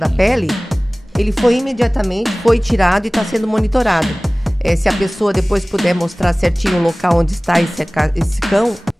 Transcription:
0.05 kick loud
0.05 closed hi-hat medium
0.27 closed hi-hat medium
0.49 snare loud
0.49 closed hi-hat medium
0.71 kick medium
0.71 closed hi-hat medium
0.93 closed hi-hat medium
1.15 kick medium
1.15 closed hi-hat medium
1.37 snare loud
1.37 closed hi-hat medium
1.59 closed hi-hat medium
1.81 kick loud
1.81 closed hi-hat medium
2.04 closed hi-hat medium
2.26 snare loud
2.26 closed hi-hat medium
2.48 kick medium
2.48 closed hi-hat medium
2.70 kick medium
2.70 closed hi-hat medium
2.92 closed hi-hat medium
3.14 snare loud
3.14 closed hi-hat medium
3.36 closed hi-hat medium
3.58 kick loud
3.58 closed hi-hat medium
3.80 closed hi-hat medium
4.02 snare loud
4.02 closed hi-hat medium
4.24 kick medium
4.24 closed hi-hat medium
4.46 kick medium
4.46 closed hi-hat medium
4.68 kick medium
4.68 closed hi-hat medium
4.90 snare loud
4.90 closed hi-hat medium
5.12 closed hi-hat medium
5.34 kick loud
5.34 closed hi-hat medium
5.34 crash loud
5.57 closed hi-hat medium
5.67 closed hi-hat medium
5.78 snare loud
5.78 closed hi-hat medium
6.01 closed hi-hat medium
6.11 closed hi-hat soft
6.23 kick medium
6.23 closed hi-hat medium
6.45 kick medium
6.45 closed hi-hat medium
6.56 closed hi-hat medium
6.67 snare loud
6.67 clap loud
6.67 closed hi-hat medium
6.89 open hi-hat medium
7.00 closed hi-hat soft
7.11 kick loud
7.11 closed hi-hat medium
7.33 closed hi-hat medium
7.44 closed hi-hat medium
7.55 snare loud
7.55 closed hi-hat medium
7.77 closed hi-hat medium
7.88 closed hi-hat medium
7.99 kick medium
7.99 closed hi-hat medium
8.21 kick medium
8.21 closed hi-hat medium
8.32 closed hi-hat medium
8.43 snare loud
8.43 clap loud
8.43 closed hi-hat medium
8.65 open hi-hat medium
8.76 closed hi-hat soft
8.87 closed hi-hat medium

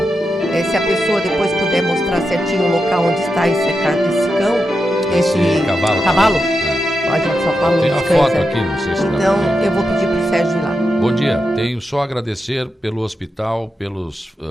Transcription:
0.00 0.37 A1 soft
0.00 2.17 A1 medium
0.00 0.21 G3 soft
0.00 0.86 A4 soft
0.00 1.08 A#4 soft
0.00 0.41 D5 medium
0.21 0.55 G3 soft
0.41 0.76 E2 soft
0.41 1.29 E4 soft
0.41 1.28 E5 medium
0.65 0.98 G3 soft
0.86 1.20 A4 soft
1.08 1.29 A#4 soft
1.27 1.73 D4 soft
1.27 1.64 A4 soft
1.27 2.15 G5 medium
1.52 1.85 G3 soft
1.71 2.14 C4 soft
1.71 2.07 A4 soft
1.96 2.16 G3 soft
2.14 5.57 B1 medium
2.14 3.83 B1 soft
2.14 2.57 D4 medium
2.14 3.20 F5 medium
2.39 2.72 G3 soft
2.58 3.88 D4 medium
2.58 2.93 G4 soft
2.82 3.02 A4 soft
3.03 3.36 G4 soft
3.22 3.57 G3 soft
3.22 3.43 D5 medium
3.43 3.78 G4 soft
3.43 3.85 E5 medium
3.65 3.99 G3 soft
3.85 5.52 B1 medium
3.85 4.31 F4 medium
3.85 4.70 D5 medium
4.08 4.41 B2 soft
4.28 4.70 E4 medium
4.28 4.62 G4 soft
4.50 4.71 A4 soft
4.69 5.58 D4 medium
4.69 5.05 G4 soft
4.69 5.12 B4 medium
4.91 5.25 G3 soft
5.12 5.47 G4 soft
5.12 5.34 C5 medium
5.34 5.56 G3 soft
5.34 5.55 D5 medium
5.55 7.21 C2 medium
5.55 9.01 C2 medium
5.55 6.42 C4 medium
5.55 7.25 E5 loud
5.78 6.11 G3 soft
5.99 6.32 E4 medium
6.20 6.41 F4 soft
6.40 6.74 E4 soft
6.40 7.27 E4 medium
6.61 6.95 G3 soft
6.83 7.17 E4 soft
7.03 7.38 G3 soft
7.25 7.60 G2 soft
7.25 8.13 G4 medium
7.25 8.55 C5 medium
7.46 7.81 G3 soft
7.67 8.02 E4 soft
7.89 8.11 F4 soft
8.09 8.45 E4 soft
8.09 8.55 E4 medium
8.31 8.67 G3 soft
8.53 8.90 E4 soft
8.53 9.02 G4 soft
8.53 8.99 A#4 medium
8.76 8.99 G3 soft
8.98 10.75 D2 soft
8.98 11.69 D2 medium
8.98 11.69 F4 soft
8.98 11.65 D5 medium
9.21 9.58 F3 soft
9.43 9.80 E5 soft
9.65 9.89 F4 soft
9.87 10.24 E5 soft
10.10 10.47 F3 soft
10.33 10.70 E5 soft
10.55 10.92 F3 soft
10.77 11.14 A2 soft
11.00 11.37 F3 soft
11.23 11.60 E5 soft
11.45 11.69 F4 soft

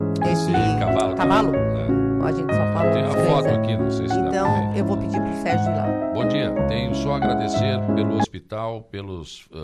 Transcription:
0.00 0.26 G#2 soft
0.00 0.21 E3 soft
0.00 0.21 C#4 soft
0.00 0.21 G#4 soft
0.00 0.23 E5 soft
0.21 0.54 E3 soft
0.21 0.54 C#4 soft
0.21 0.54 G#4 soft
0.21 0.56 G#5 soft
0.54 0.88 A1 soft
0.54 0.88 F#5 medium
0.87 1.19 C#4 soft
0.87 1.20 F#4 soft
0.87 1.22 E5 medium
1.20 1.52 C#3 soft
1.20 1.53 C#4 soft
1.20 1.53 F#4 soft
1.20 1.54 D#5 medium
1.53 1.87 A1 soft
1.53 1.87 C#5 medium
1.88 2.18 C#3 soft
1.88 2.18 C#4 soft
1.88 2.18 F#4 soft
2.21 2.49 C#3 soft
2.21 2.49 C#4 soft
2.21 2.49 F#4 soft
2.49 2.82 G#2 soft
2.49 2.82 D#5 medium
2.80 3.12 C4 soft
2.80 3.13 G#4 soft
2.80 3.14 E5 medium
3.14 3.45 D#3 soft
3.14 3.45 C4 soft
3.14 3.45 G#4 soft
3.14 3.47 D#5 medium
3.45 3.78 A2 soft
3.45 4.11 C#5 medium
3.79 4.09 C#4 soft
3.79 4.10 F#4 soft
4.10 4.44 F#3 soft
4.10 4.44 C#4 soft
4.10 4.44 F#4 soft
4.10 4.46 F#5 medium
4.45 4.80 G#2 soft
4.45 5.16 A5 medium
4.81 5.13 C#4 soft
4.81 5.13 E4 soft
5.14 5.48 G#3 soft
5.14 5.48 C#4 soft
5.14 5.49 E4 soft
5.14 5.51 G#5 soft
5.49 5.85 G#2 soft
5.49 5.68 F#5 medium
5.66 5.85 E5 soft
5.84 6.19 C4 soft
5.84 6.19 D#4 soft
5.84 6.03 D#5 soft
6.02 6.21 E5 soft
6.20 6.55 G#3 soft
6.20 6.55 C4 soft
6.20 6.55 D#4 soft
6.20 6.57 D#5 soft
6.56 6.91 C#2 soft
6.56 7.24 C#5 soft
6.91 7.21 C#4 soft
6.91 7.21 E4 soft
7.22 7.54 G#3 soft
7.22 7.54 C#4 soft
7.22 7.54 E4 soft
7.22 7.56 F#5 medium
7.54 7.88 G#2 soft
7.54 8.20 E5 medium
7.88 8.18 G#3 soft
7.88 8.19 C#4 soft
7.88 8.19 E4 soft
8.20 8.24 G#5 medium

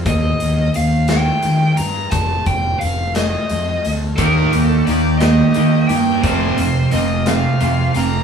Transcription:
0.06 0.32 D#2 medium
0.06 0.71 D#5 loud
0.06 kick loud
0.06 closed hi-hat medium
0.40 0.68 D#2 medium
0.40 closed hi-hat medium
0.74 1.28 D#2 medium
0.74 1.09 F5 loud
0.74 closed hi-hat medium
1.08 1.74 G5 loud
1.08 snare medium
1.08 closed hi-hat medium
1.42 1.70 D#3 medium
1.42 closed hi-hat medium
1.77 2.05 G2 medium
1.77 2.10 A#5 loud
1.77 closed hi-hat medium
2.11 2.38 F1 medium
2.11 2.44 A5 loud
2.11 kick loud
2.11 closed hi-hat medium
2.46 2.73 F1 medium
2.46 2.79 G5 loud
2.46 kick medium
2.46 closed hi-hat medium
2.79 3.34 F1 medium
2.79 3.12 F5 medium
2.79 closed hi-hat medium
3.15 3.89 D#5 medium
3.15 snare loud
3.15 closed hi-hat medium
3.49 3.77 F2 medium
3.49 closed hi-hat medium
3.85 4.11 D2 medium
3.85 closed hi-hat medium
4.16 4.45 D#2 medium
4.16 4.86 D#3 medium
4.16 4.55 A#3 medium
4.16 4.67 A#4 medium
4.16 kick loud
4.16 closed hi-hat medium
4.20 4.53 D#4 medium
4.20 4.51 G4 medium
4.52 4.80 D#2 medium
4.52 4.84 D#3 medium
4.52 4.88 A#3 medium
4.52 4.88 D#4 medium
4.52 4.89 G4 medium
4.52 closed hi-hat medium
4.67 4.88 A4 medium
4.85 5.40 D#2 medium
4.85 5.55 D#3 medium
4.85 5.24 A#3 medium
4.85 5.18 D5 medium
4.85 closed hi-hat medium
4.90 5.21 D#4 medium
4.90 5.20 G4 loud
5.19 5.52 D#3 medium
5.19 5.57 D#4 medium
5.19 5.58 G4 medium
5.19 5.85 D#5 medium
5.19 snare loud
5.19 closed hi-hat medium
5.24 5.57 A#3 medium
5.54 6.23 D#3 medium
5.54 5.83 D#3 medium
5.54 5.92 A#3 medium
5.54 closed hi-hat medium
5.58 5.90 D#4 medium
5.58 5.88 G4 medium
5.87 6.25 G2 medium
5.87 6.21 D#3 medium
5.87 6.22 G4 medium
5.87 6.21 G5 medium
5.87 closed hi-hat medium
5.92 6.24 A#3 medium
5.92 6.23 D#4 medium
6.22 6.50 F1 medium
6.22 6.92 F2 medium
6.22 6.93 C3 medium
6.22 6.60 F3 medium
6.22 6.60 A#3 loud
6.22 6.59 C4 loud
6.22 6.57 F4 medium
6.22 6.92 C5 medium
6.22 kick loud
6.22 closed hi-hat medium
6.58 6.85 F1 medium
6.58 6.89 F2 medium
6.58 6.89 C3 medium
6.58 6.91 F3 medium
6.58 6.93 A#3 medium
6.58 6.93 C4 medium
6.58 6.94 F4 medium
6.58 closed hi-hat medium
6.91 7.45 F1 medium
6.91 7.24 F2 medium
6.91 7.24 C3 medium
6.91 7.28 F3 medium
6.91 7.28 A#3 medium
6.91 7.27 C4 medium
6.91 7.28 D#5 medium
6.91 closed hi-hat medium
6.95 7.25 F4 medium
7.26 7.58 F2 medium
7.26 7.58 C3 medium
7.26 7.59 F3 medium
7.26 7.61 A#3 medium
7.26 7.61 C4 medium
7.26 7.63 F4 medium
7.26 7.92 F5 medium
7.26 snare loud
7.26 closed hi-hat medium
7.60 7.92 F2 medium
7.60 7.87 F2 medium
7.60 7.92 C3 medium
7.60 7.97 F3 medium
7.60 7.97 A#3 medium
7.60 7.95 C4 medium
7.60 7.94 F4 medium
7.60 closed hi-hat medium
7.94 8.21 F1 medium
7.94 8.23 F2 medium
7.94 8.23 C3 medium
7.94 8.23 F3 medium
7.94 8.23 A#3 medium
7.94 8.23 C4 medium
7.94 8.23 F4 medium
7.94 8.23 A#5 medium
7.94 closed hi-hat medium

